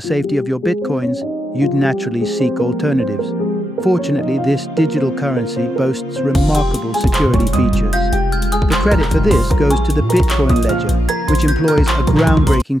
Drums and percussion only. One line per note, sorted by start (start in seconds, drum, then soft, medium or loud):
6.35 kick loud
6.35 closed hi-hat medium
6.35 crash loud
6.55 closed hi-hat medium
6.74 closed hi-hat medium
6.94 closed hi-hat medium
7.01 kick loud
7.01 closed hi-hat medium
7.07 closed hi-hat soft
7.14 clap loud
7.14 closed hi-hat loud
7.34 kick loud
7.34 closed hi-hat soft
7.40 closed hi-hat medium
7.47 closed hi-hat medium
7.53 closed hi-hat medium
7.73 closed hi-hat medium
7.93 closed hi-hat medium
8.13 closed hi-hat medium
8.32 closed hi-hat medium
8.42 closed hi-hat medium
8.52 closed hi-hat medium
8.62 kick loud
8.72 clap loud
8.72 closed hi-hat loud
8.92 kick loud
8.92 closed hi-hat medium
9.01 cross-stick medium
9.01 clap medium
9.11 kick medium
9.11 closed hi-hat medium
9.31 kick loud
9.31 open hi-hat medium
9.51 kick loud
9.51 closed hi-hat medium
9.70 closed hi-hat loud
9.90 closed hi-hat medium
10.10 closed hi-hat medium
10.17 kick loud
10.17 closed hi-hat medium
10.23 closed hi-hat soft
10.30 clap loud
10.30 closed hi-hat loud
10.49 kick loud
10.49 closed hi-hat soft
10.56 closed hi-hat medium
10.63 closed hi-hat medium
10.69 closed hi-hat medium
10.89 closed hi-hat medium
11.09 closed hi-hat medium
11.28 closed hi-hat medium
11.35 closed hi-hat medium
11.42 closed hi-hat medium
11.48 closed hi-hat medium
11.68 closed hi-hat medium
11.78 kick loud
11.88 clap loud
11.88 closed hi-hat loud
12.07 kick medium
12.07 closed hi-hat medium
12.17 cross-stick medium
12.17 clap medium
12.27 kick medium
12.27 closed hi-hat medium
12.37 kick medium
12.47 kick loud
12.47 closed hi-hat medium
12.47 open hi-hat medium
12.53 closed hi-hat medium